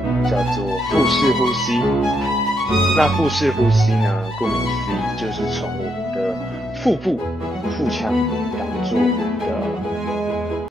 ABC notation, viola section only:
X:1
M:4/4
L:1/16
Q:1/4=136
K:E
V:1 name="Viola section"
[B,D]2 z6 [G,E]2 z6 | [G,^E]2 z6 [A,F]2 z6 | [A,F]2 z6 [G,E]2 z2 [F,D]2 z2 | [G,E]2 z2 G, A, B,2 B, C D2 C2 B,2 |
[EG]2 [EG]2 [EG]2 [EG]2 F2 F2 F2 F2 | [EG]2 [EG]2 [EG]2 [EG]2 [EG]2 [EG]2 [EG]2 [EG]2 |]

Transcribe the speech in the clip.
叫做腹式呼吸。那腹式呼吸呢，顾名思义，就是从我们的腹部、腹腔当做我们的